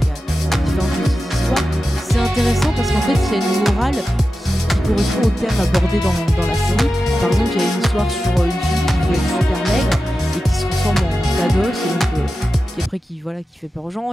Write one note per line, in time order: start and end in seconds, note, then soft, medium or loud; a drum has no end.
0.01 4.15 F#3 medium
0.01 2.08 C#4 medium
0.01 2.08 D#5 medium
0.01 kick loud
0.01 closed hi-hat medium
0.15 closed hi-hat soft
0.28 0.75 D#2 medium
0.28 open hi-hat loud
0.41 0.77 F#3 medium
0.41 0.77 A#3 medium
0.41 0.77 C#4 medium
0.41 0.77 D#4 medium
0.41 0.78 F4 medium
0.41 closed hi-hat medium
0.52 kick loud
0.52 clap loud
0.52 closed hi-hat medium
0.68 kick medium
0.68 closed hi-hat soft
0.80 0.90 C#2 loud
0.80 0.91 F#3 medium
0.80 0.91 A#3 medium
0.80 0.91 C#4 medium
0.80 0.91 D#4 medium
0.80 0.91 F4 medium
0.80 open hi-hat medium
0.94 1.07 F#3 medium
0.94 1.07 A#3 medium
0.94 1.07 C#4 medium
0.94 1.07 D#4 medium
0.94 1.07 F4 loud
0.94 closed hi-hat medium
1.05 kick loud
1.05 closed hi-hat medium
1.20 closed hi-hat soft
1.31 1.52 A#1 medium
1.31 1.47 F#3 medium
1.31 1.47 A#3 medium
1.31 1.47 C#4 medium
1.31 1.47 D#4 medium
1.31 1.47 F4 loud
1.31 clap soft
1.31 open hi-hat loud
1.46 closed hi-hat medium
1.57 1.78 D#2 medium
1.57 clap loud
1.57 closed hi-hat medium
1.72 closed hi-hat soft
1.83 1.95 C#2 medium
1.83 open hi-hat medium
1.98 closed hi-hat medium
2.10 2.30 F#1 medium
2.10 4.17 A#3 medium
2.10 2.60 F#4 loud
2.10 4.17 F5 medium
2.10 kick loud
2.10 closed hi-hat medium
2.10 crash medium
2.25 closed hi-hat soft
2.36 2.83 F#1 medium
2.36 open hi-hat loud
2.50 2.58 F#3 medium
2.50 2.58 G#3 medium
2.50 2.58 A#3 medium
2.50 2.59 C#4 medium
2.50 2.59 F4 loud
2.50 closed hi-hat medium
2.63 3.15 G#4 loud
2.63 kick loud
2.63 clap loud
2.63 closed hi-hat medium
2.76 closed hi-hat soft
2.88 2.99 C#2 medium
2.88 3.00 F#3 medium
2.88 3.01 G#3 medium
2.88 3.01 A#3 medium
2.88 3.01 C#4 medium
2.88 3.01 F#4 loud
2.88 open hi-hat loud
3.02 3.38 F#3 medium
3.02 3.38 G#3 medium
3.02 3.38 A#3 medium
3.02 3.38 C#4 medium
3.02 3.38 F4 medium
3.02 closed hi-hat medium
3.15 3.25 F#2 medium
3.15 3.40 F#4 loud
3.15 kick loud
3.15 closed hi-hat medium
3.28 closed hi-hat soft
3.41 3.50 F#3 medium
3.41 3.50 G#3 medium
3.41 3.50 A#3 medium
3.41 3.50 C#4 medium
3.41 3.50 F4 medium
3.41 3.89 F#4 medium
3.41 open hi-hat loud
3.54 closed hi-hat medium
3.67 kick loud
3.67 clap loud
3.67 closed hi-hat medium
3.81 3.90 C#2 medium
3.81 closed hi-hat soft
3.93 open hi-hat medium
4.07 4.16 A#1 loud
4.07 closed hi-hat medium
4.19 6.26 E3 medium
4.19 6.26 G#3 medium
4.19 6.26 D#5 medium
4.19 kick loud
4.19 closed hi-hat medium
4.33 closed hi-hat soft
4.45 4.92 E1 medium
4.45 open hi-hat loud
4.59 4.95 F#3 medium
4.59 4.95 G#3 medium
4.59 4.95 B3 medium
4.59 4.95 D#4 medium
4.59 4.95 E4 medium
4.59 closed hi-hat medium
4.71 kick loud
4.71 clap loud
4.71 closed hi-hat medium
4.85 kick medium
4.85 closed hi-hat soft
4.97 5.08 B1 loud
4.97 5.08 F#3 medium
4.97 5.08 G#3 medium
4.97 5.08 B3 medium
4.97 5.08 D#4 medium
4.97 5.08 E4 medium
4.97 open hi-hat loud
5.11 5.24 F#3 loud
5.11 5.24 G#3 medium
5.11 5.24 B3 medium
5.11 5.24 D#4 medium
5.11 5.25 E4 loud
5.11 closed hi-hat medium
5.23 kick loud
5.23 closed hi-hat medium
5.37 closed hi-hat soft
5.50 5.60 B1 medium
5.50 clap soft
5.50 open hi-hat loud
5.63 5.97 B1 loud
5.63 closed hi-hat medium
5.75 6.24 E4 loud
5.75 kick loud
5.75 clap loud
5.75 closed hi-hat medium
5.89 closed hi-hat soft
6.02 6.12 E1 medium
6.02 open hi-hat medium
6.16 closed hi-hat medium
6.28 6.47 F#1 loud
6.28 12.50 F#3 medium
6.28 8.35 A#3 medium
6.28 6.76 G#4 loud
6.28 8.35 F5 medium
6.28 kick loud
6.28 closed hi-hat medium
6.42 closed hi-hat soft
6.54 7.01 F#1 medium
6.54 open hi-hat loud
6.67 6.76 F#3 medium
6.67 6.76 G#3 medium
6.67 6.76 A#3 medium
6.67 6.76 C#4 medium
6.67 6.76 F4 loud
6.67 closed hi-hat medium
6.79 7.32 A#4 loud
6.79 kick loud
6.79 clap loud
6.79 closed hi-hat medium
6.94 closed hi-hat soft
7.06 7.16 C#2 medium
7.06 7.18 F#3 medium
7.06 7.18 G#3 medium
7.06 7.18 A#3 medium
7.06 7.18 C#4 medium
7.06 7.18 F#4 medium
7.06 open hi-hat medium
7.20 7.55 F#3 medium
7.20 7.55 G#3 medium
7.20 7.55 A#3 medium
7.20 7.56 C#4 medium
7.20 7.56 F4 medium
7.20 closed hi-hat medium
7.32 7.42 F#2 medium
7.32 7.58 G#4 loud
7.32 kick loud
7.32 closed hi-hat medium
7.46 closed hi-hat soft
7.58 7.67 F#3 medium
7.58 7.67 G#3 medium
7.58 7.67 A#3 medium
7.58 7.67 C#4 medium
7.58 7.68 F4 medium
7.58 7.71 G#4 loud
7.58 open hi-hat loud
7.72 closed hi-hat medium
7.85 8.33 F4 medium
7.85 kick loud
7.85 clap loud
7.85 closed hi-hat medium
7.98 8.07 C#2 medium
7.98 closed hi-hat soft
8.10 open hi-hat medium
8.24 8.33 A#1 medium
8.24 closed hi-hat medium
8.37 10.43 C#4 medium
8.37 9.15 F#4 loud
8.37 10.43 D#5 medium
8.37 kick loud
8.37 closed hi-hat medium
8.50 closed hi-hat soft
8.63 9.10 D#2 medium
8.63 open hi-hat loud
8.76 9.12 F#3 medium
8.76 9.12 A#3 medium
8.76 9.12 C#4 medium
8.76 9.12 D#4 medium
8.76 9.13 F5 medium
8.76 closed hi-hat medium
8.89 kick loud
8.89 clap loud
8.89 closed hi-hat medium
9.03 kick medium
9.03 closed hi-hat soft
9.14 9.25 C#2 medium
9.14 9.25 F#3 medium
9.14 9.26 A#3 medium
9.14 9.26 C#4 medium
9.14 9.92 D#4 loud
9.14 9.26 D#4 medium
9.14 9.26 F4 medium
9.14 open hi-hat medium
9.28 9.42 F#3 loud
9.28 9.42 A#3 medium
9.28 9.42 C#4 medium
9.28 9.42 D#4 medium
9.28 9.42 F4 loud
9.28 closed hi-hat medium
9.41 kick loud
9.41 closed hi-hat medium
9.55 closed hi-hat soft
9.66 9.77 A#1 medium
9.66 9.81 F#3 medium
9.66 9.81 A#3 medium
9.66 9.81 C#4 medium
9.66 9.82 D#4 medium
9.66 9.82 F4 loud
9.66 clap soft
9.66 open hi-hat loud
9.81 10.14 A#1 medium
9.81 closed hi-hat medium
9.92 10.42 D#4 medium
9.92 kick loud
9.92 clap loud
9.92 closed hi-hat medium
10.06 closed hi-hat soft
10.19 10.29 D#2 medium
10.19 open hi-hat medium
10.33 closed hi-hat medium
10.45 10.65 F#1 loud
10.45 12.52 A#3 medium
10.45 10.98 F#4 loud
10.45 12.52 F5 medium
10.45 kick loud
10.45 closed hi-hat medium
10.59 closed hi-hat soft
10.71 11.18 F#1 medium
10.71 open hi-hat loud
10.85 10.93 F#3 medium
10.85 10.93 G#3 medium
10.85 10.93 A#3 medium
10.85 10.93 C#4 medium
10.85 10.94 F4 loud
10.85 closed hi-hat medium
10.97 11.50 G#4 medium
10.97 kick loud
10.97 clap loud
10.97 closed hi-hat medium
11.11 closed hi-hat soft
11.23 11.34 C#2 loud
11.23 11.35 F#3 medium
11.23 11.35 G#3 medium
11.23 11.35 A#3 medium
11.23 11.35 C#4 medium
11.23 11.35 F#4 medium
11.23 open hi-hat loud
11.36 11.72 F#3 medium
11.36 11.72 G#3 medium
11.36 11.73 A#3 medium
11.36 11.73 C#4 medium
11.36 11.73 F4 medium
11.36 closed hi-hat medium
11.50 11.60 F#2 medium
11.50 11.75 F#4 medium
11.50 kick loud
11.50 closed hi-hat medium
11.64 closed hi-hat soft
11.75 11.84 F#3 medium
11.75 11.85 G#3 medium
11.75 11.85 A#3 medium
11.75 11.85 C#4 medium
11.75 11.85 F4 medium
11.75 12.25 F#4 medium
11.75 open hi-hat loud
11.90 closed hi-hat medium
12.01 kick loud
12.01 clap loud
12.01 closed hi-hat medium
12.15 12.25 C#2 medium
12.15 closed hi-hat soft
12.28 open hi-hat medium
12.42 12.51 A#1 loud
12.42 closed hi-hat medium
12.54 12.86 E3 medium
12.54 12.86 G#3 medium
12.54 12.86 D#5 medium
12.54 kick loud
12.54 closed hi-hat medium
12.68 closed hi-hat soft
12.80 12.86 E1 medium
12.80 open hi-hat loud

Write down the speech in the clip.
qui a différentes petites histoires. C'est intéressant parce qu'en fait, il y a une morale qui, correspond au thème abordé dans, la série. Par exemple, il y a une histoire sur euh, une fille qui voulait être super maigre et qui se transforme en tas d'os et donc euh, qui après qui voilà qui fait peur aux gens.